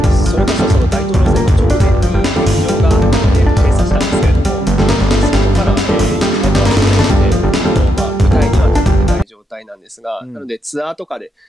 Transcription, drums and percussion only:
0.04 kick, closed hi-hat
0.26 closed hi-hat
0.48 snare, closed hi-hat
0.59 high conga
0.70 kick, closed hi-hat
0.82 high conga
0.92 closed hi-hat
1.14 kick, closed hi-hat
1.26 high conga
1.36 closed hi-hat
1.48 kick, closed hi-hat
1.70 closed hi-hat
1.80 kick, closed hi-hat
2.02 closed hi-hat
2.24 snare, closed hi-hat
2.36 high conga
2.46 open hi-hat
2.58 high conga
2.69 closed hi-hat
2.80 kick
2.91 closed hi-hat
3.02 high conga
3.13 snare, closed hi-hat
3.24 kick
3.35 kick, closed hi-hat
3.57 kick, closed hi-hat
3.79 closed hi-hat
4.01 snare, closed hi-hat
4.13 high conga
4.23 kick, closed hi-hat
4.35 high conga
4.45 closed hi-hat
4.67 closed hi-hat
4.78 snare, high conga
4.89 snare, closed hi-hat
5.00 snare
5.11 snare, closed hi-hat
5.33 snare, closed hi-hat
5.55 snare, closed hi-hat
5.77 snare, closed hi-hat
5.89 high conga
5.99 open hi-hat
6.11 high conga
6.21 snare, closed hi-hat
6.33 snare
6.43 closed hi-hat
6.55 snare, closed hi-hat, high conga
6.65 snare, closed hi-hat
6.71 snare, closed hi-hat
6.77 snare, closed hi-hat
6.82 snare, closed hi-hat
6.87 snare, closed hi-hat
6.93 snare, closed hi-hat
6.99 snare, closed hi-hat, high conga
7.04 snare, closed hi-hat
7.10 kick, closed hi-hat
7.32 closed hi-hat
7.54 snare, closed hi-hat
7.66 high conga
7.76 kick, closed hi-hat
7.87 high conga
7.98 closed hi-hat
8.20 kick, closed hi-hat
8.32 high conga
8.42 closed hi-hat
8.53 kick, closed hi-hat
8.75 closed hi-hat
8.86 kick, closed hi-hat
9.08 closed hi-hat

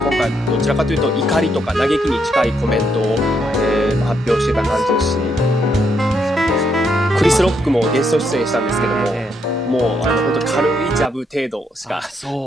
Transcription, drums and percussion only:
0.22 hi-hat pedal, ride
0.47 ride
0.60 ride
0.96 ride
1.20 snare
1.33 hi-hat pedal, ride
1.56 ride
1.69 ride
2.07 ride
2.44 ride
2.80 hi-hat pedal, ride
3.04 ride
3.17 ride
3.54 hi-hat pedal, ride
3.90 ride
4.27 snare, ride
4.51 kick
4.64 hi-hat pedal, ride
5.00 ride
5.37 ride
5.74 hi-hat pedal, ride
5.98 snare
6.11 ride
6.48 ride
6.84 hi-hat pedal, ride
7.34 snare
7.46 snare
7.58 kick, crash
7.82 snare, ride
7.95 hi-hat pedal
8.19 snare
8.31 ride
8.69 ride
9.06 hi-hat pedal, ride
9.30 snare
9.43 ride
9.79 ride
10.04 kick, ride
10.16 hi-hat pedal
10.40 ride
10.53 ride
10.90 ride

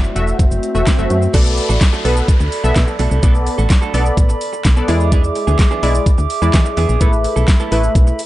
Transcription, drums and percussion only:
0.04 shaker
0.16 closed hi-hat, shaker
0.28 shaker
0.39 kick, closed hi-hat, shaker
0.51 shaker
0.63 closed hi-hat, shaker
0.75 shaker
0.87 kick, snare, clap, closed hi-hat, shaker
0.98 shaker
1.10 closed hi-hat, shaker
1.22 shaker
1.34 kick, closed hi-hat, crash, shaker
1.46 shaker
1.58 open hi-hat, shaker
1.70 shaker
1.81 kick, snare, clap, closed hi-hat, shaker
1.93 shaker
2.05 open hi-hat, shaker
2.17 shaker
2.28 kick, closed hi-hat, shaker
2.40 shaker
2.52 open hi-hat, shaker
2.64 shaker
2.76 kick, snare, clap, closed hi-hat, shaker
2.88 shaker
2.99 open hi-hat, shaker
3.11 shaker
3.23 kick, closed hi-hat, shaker
3.35 shaker
3.47 open hi-hat, shaker
3.59 shaker
3.70 kick, snare, clap, closed hi-hat, shaker
3.82 shaker
3.94 open hi-hat, shaker
4.06 shaker
4.17 kick, closed hi-hat, shaker
4.29 shaker
4.41 open hi-hat, shaker
4.53 shaker
4.65 kick, snare, clap, closed hi-hat, shaker
4.76 shaker
4.88 open hi-hat, shaker
5.00 shaker
5.12 kick, closed hi-hat, shaker
5.24 shaker
5.35 open hi-hat, shaker
5.48 shaker
5.59 kick, snare, clap, closed hi-hat, shaker
5.71 shaker
5.83 open hi-hat, shaker
5.95 shaker
6.06 kick, closed hi-hat, shaker
6.18 shaker
6.30 open hi-hat, shaker
6.42 shaker
6.54 kick, snare, clap, closed hi-hat, shaker
6.65 shaker
6.77 open hi-hat, shaker
6.89 shaker
7.01 kick, closed hi-hat, shaker
7.13 shaker
7.24 open hi-hat, shaker
7.37 shaker
7.48 kick, snare, clap, closed hi-hat, shaker
7.60 shaker
7.72 open hi-hat, shaker
7.84 shaker
7.95 kick, closed hi-hat, shaker
8.07 shaker
8.19 open hi-hat, shaker

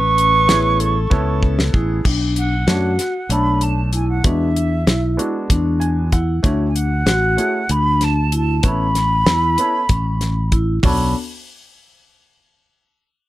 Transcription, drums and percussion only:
0.18 closed hi-hat
0.49 snare, closed hi-hat
0.80 closed hi-hat
1.11 kick
1.43 kick
1.59 snare
1.74 kick
2.05 kick, crash
2.36 closed hi-hat
2.68 snare, closed hi-hat
2.99 snare, closed hi-hat
3.30 closed hi-hat
3.61 closed hi-hat
3.93 closed hi-hat
4.24 kick, closed hi-hat
4.56 closed hi-hat
4.87 snare, closed hi-hat
5.19 closed hi-hat
5.50 kick, closed hi-hat
5.81 closed hi-hat
6.12 kick, closed hi-hat
6.44 kick, closed hi-hat
6.76 closed hi-hat
7.07 snare, closed hi-hat
7.38 closed hi-hat
7.69 closed hi-hat
8.01 snare, closed hi-hat
8.32 closed hi-hat
8.63 kick, closed hi-hat
8.95 snare, closed hi-hat
9.26 snare, closed hi-hat
9.58 closed hi-hat
9.89 kick, closed hi-hat
10.21 snare, closed hi-hat
10.52 kick, closed hi-hat
10.83 kick, floor tom, open hi-hat

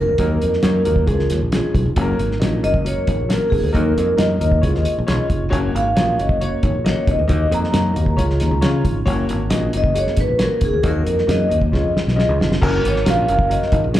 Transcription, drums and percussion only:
0.18 kick, closed hi-hat
0.42 closed hi-hat
0.53 snare
0.63 snare, closed hi-hat
0.85 closed hi-hat
0.96 kick
1.08 kick, closed hi-hat
1.19 snare
1.30 snare, closed hi-hat
1.52 snare, closed hi-hat
1.75 kick, closed hi-hat
1.96 kick, closed hi-hat
2.19 closed hi-hat
2.32 snare
2.42 snare, closed hi-hat
2.64 closed hi-hat
2.74 kick
2.86 closed hi-hat
3.07 kick, closed hi-hat
3.30 snare, closed hi-hat
3.52 kick, open hi-hat
3.75 kick, closed hi-hat
3.98 closed hi-hat
4.18 snare, closed hi-hat
4.41 closed hi-hat
4.52 kick
4.63 kick, closed hi-hat
4.75 snare
4.85 closed hi-hat
5.08 snare, closed hi-hat
5.30 kick, closed hi-hat
5.52 kick, closed hi-hat
5.76 closed hi-hat
5.97 snare, closed hi-hat
6.19 closed hi-hat
6.29 kick
6.41 closed hi-hat
6.63 kick, closed hi-hat
6.86 snare, closed hi-hat
7.07 kick, closed hi-hat
7.29 kick, closed hi-hat
7.52 closed hi-hat
7.64 snare
7.74 snare, closed hi-hat
7.96 closed hi-hat
8.06 kick
8.18 kick, closed hi-hat
8.30 snare
8.40 snare, closed hi-hat
8.62 snare, closed hi-hat
8.85 kick, closed hi-hat
9.07 kick, closed hi-hat
9.29 closed hi-hat
9.50 snare, closed hi-hat
9.73 closed hi-hat
9.84 kick
9.96 closed hi-hat
10.07 snare
10.17 kick, snare, closed hi-hat
10.39 snare, closed hi-hat
10.61 kick, closed hi-hat
10.83 kick, closed hi-hat
11.07 closed hi-hat
11.18 snare
11.29 snare, closed hi-hat
11.51 closed hi-hat
11.62 kick
11.73 kick, snare
11.97 snare
12.08 snare
12.19 snare
12.41 snare
12.52 snare
12.62 kick, crash
12.85 closed hi-hat
12.96 snare
13.06 snare, closed hi-hat
13.28 closed hi-hat
13.39 kick
13.51 closed hi-hat
13.63 snare
13.72 kick, closed hi-hat
13.94 snare, closed hi-hat

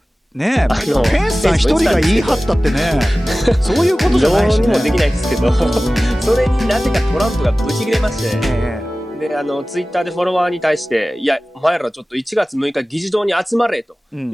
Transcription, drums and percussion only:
0.56 kick
0.70 closed hi-hat, high conga
0.81 open hi-hat
0.94 closed hi-hat
1.05 kick, clap
1.19 low conga
1.30 open hi-hat
1.44 closed hi-hat
1.55 kick
1.68 closed hi-hat
1.79 open hi-hat
1.93 closed hi-hat
2.03 kick, clap
2.17 closed hi-hat
2.28 open hi-hat
2.42 closed hi-hat
2.53 kick
2.66 clap, closed hi-hat, high conga
2.77 open hi-hat
2.91 closed hi-hat
3.02 kick, clap
3.15 low conga
3.27 open hi-hat
3.40 closed hi-hat
3.51 kick
3.65 closed hi-hat
3.76 open hi-hat
3.90 closed hi-hat
4.00 kick, clap
4.14 closed hi-hat
4.25 open hi-hat
4.39 closed hi-hat
4.50 kick
4.63 closed hi-hat, high conga
4.74 open hi-hat
4.88 closed hi-hat
4.99 kick, clap
5.13 low conga
5.23 open hi-hat
5.37 closed hi-hat
5.48 kick
5.62 closed hi-hat
5.73 open hi-hat
5.86 closed hi-hat
5.97 kick, clap
6.11 closed hi-hat
6.22 open hi-hat
6.36 closed hi-hat
6.46 kick
6.60 clap, closed hi-hat, high conga
6.71 open hi-hat
6.85 closed hi-hat
6.95 kick, clap
7.10 low conga
7.20 open hi-hat
7.34 closed hi-hat
7.45 kick
7.58 closed hi-hat
7.69 open hi-hat
7.83 closed hi-hat
7.94 kick, clap
8.08 closed hi-hat
8.18 open hi-hat
8.32 closed hi-hat, high conga
8.43 snare, clap, floor tom

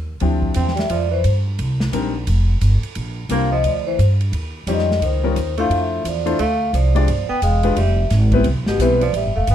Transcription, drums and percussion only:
0.20 ride
0.42 kick
0.54 hi-hat pedal, ride
0.68 snare
0.77 snare, ride
0.89 ride
1.24 hi-hat pedal, ride
1.59 ride
1.80 snare
1.93 hi-hat pedal, ride
2.27 ride
2.61 hi-hat pedal, ride
2.83 ride
2.95 ride
3.29 hi-hat pedal, ride
3.64 ride
3.99 hi-hat pedal, ride
4.21 ride
4.33 ride
4.67 hi-hat pedal, ride
4.78 snare
4.91 snare
5.02 ride
5.36 hi-hat pedal, ride
5.57 ride
5.71 ride
6.05 hi-hat pedal, ride
6.27 ride
6.39 ride
6.74 hi-hat pedal, ride
6.96 ride
7.08 ride
7.42 hi-hat pedal, ride
7.63 ride
7.76 ride
8.10 snare, hi-hat pedal, ride
8.32 kick, ride
8.44 ride
8.66 snare
8.80 hi-hat pedal, ride
9.01 ride
9.14 ride
9.47 hi-hat pedal, ride

